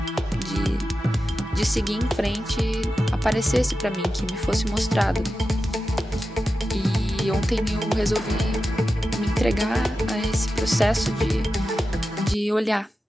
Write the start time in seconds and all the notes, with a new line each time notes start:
Already playing: E3 E4
0.08 closed hi-hat, claves
0.17 kick, snare, closed hi-hat
0.32 A2, closed hi-hat, low conga
0.42 closed hi-hat
0.56 G1, closed hi-hat
0.66 A4, kick, closed hi-hat, claves
0.80 closed hi-hat
0.90 A1, closed hi-hat
1.04 A2, low conga
1.14 kick, closed hi-hat
1.28 A1, closed hi-hat, claves
1.38 closed hi-hat, low conga
1.53 A1
1.63 kick, closed hi-hat
1.77 C2, closed hi-hat
1.87 closed hi-hat, claves
2.01 A1, closed hi-hat
2.11 kick, snare, closed hi-hat
2.25 A2, closed hi-hat, low conga
2.35 closed hi-hat
2.49 E1, closed hi-hat, claves
2.59 kick, closed hi-hat
2.74 closed hi-hat
2.83 A1, closed hi-hat
2.98 A2, closed hi-hat, low conga
3.08 kick, closed hi-hat, claves
3.22 A1, closed hi-hat
3.32 closed hi-hat, high conga, low conga
3.46 A1, closed hi-hat, high conga
3.56 kick, closed hi-hat
3.70 closed hi-hat, claves
3.80 closed hi-hat
3.95 closed hi-hat
4.04 kick, snare, closed hi-hat
4.19 closed hi-hat, low conga
4.29 closed hi-hat, claves
4.43 E1, closed hi-hat
4.53 E3 A3 E4, kick, closed hi-hat, maracas
4.67 closed hi-hat, maracas
4.77 A1 A3, closed hi-hat, claves, maracas
4.91 A2 A3, low conga, maracas
5.01 kick, closed hi-hat, maracas
5.16 A1 A3, closed hi-hat
5.25 closed hi-hat, low conga, maracas
5.40 A1 A3, claves, maracas
5.50 A3, kick, closed hi-hat, maracas
5.64 C2, closed hi-hat
5.74 A3, closed hi-hat, maracas
5.88 A1, closed hi-hat, maracas
5.98 A3, kick, snare, closed hi-hat, claves, maracas
6.12 A2 A3, closed hi-hat, low conga, maracas
6.22 closed hi-hat, maracas
6.36 E1 A3, closed hi-hat, maracas
6.46 kick, closed hi-hat, maracas
6.60 A3, closed hi-hat, claves, maracas
6.70 A1 A3, closed hi-hat, maracas
6.85 A2, low conga, maracas
6.94 A3, kick, closed hi-hat, maracas
7.09 A1, closed hi-hat
7.19 A3, closed hi-hat, high conga, low conga, claves, maracas
7.33 A1 A3, maracas
7.43 kick, closed hi-hat, maracas
7.57 A3, closed hi-hat
7.67 A1, closed hi-hat, maracas
7.82 A3, closed hi-hat, claves, maracas
7.91 A3, kick, snare, closed hi-hat, maracas
8.05 A2, closed hi-hat, low conga, maracas
8.15 A3, closed hi-hat, zap, maracas
8.30 G1, closed hi-hat, maracas
8.39 A3, kick, closed hi-hat, claves, maracas
8.54 A3, closed hi-hat, maracas
8.63 A1, closed hi-hat, maracas
8.78 A2 A3, low conga, maracas
8.88 kick, closed hi-hat, maracas
9.03 A1 A3, closed hi-hat, claves
9.12 A3, closed hi-hat, low conga, maracas
9.27 A1, maracas
9.36 A3, kick, closed hi-hat, maracas
9.51 C2, closed hi-hat
9.60 A3, closed hi-hat, claves, maracas
9.75 A1 A3, closed hi-hat, maracas
9.85 kick, snare, closed hi-hat, maracas
9.99 A2 A3, closed hi-hat, low conga, maracas
10.09 closed hi-hat, maracas
10.24 E1 A3, closed hi-hat, claves, maracas
10.33 A3, kick, closed hi-hat, maracas
10.48 closed hi-hat, maracas
10.58 A1 A3, closed hi-hat, maracas
10.72 A2, closed hi-hat, low conga, maracas
10.82 A3, kick, closed hi-hat, claves, maracas
10.96 A1 A3, closed hi-hat
11.06 closed hi-hat, high conga, low conga, maracas
11.20 A1 A3, high conga, maracas
11.30 kick, closed hi-hat, maracas
11.45 A1 A3, closed hi-hat, claves
11.54 A1 G3, closed hi-hat, maracas
11.69 A4, closed hi-hat, maracas
11.78 A3, kick, snare, closed hi-hat, maracas
11.93 A1 E3, closed hi-hat, low conga, maracas
12.03 closed hi-hat, claves, maracas
12.17 G3, closed hi-hat, maracas
12.27 kick, closed hi-hat, maracas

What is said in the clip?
de, de seguir em frente aparecesse para mim, que me fosse mostrado. E ontem eu resolvi me entregar a esse processo de, de olhar,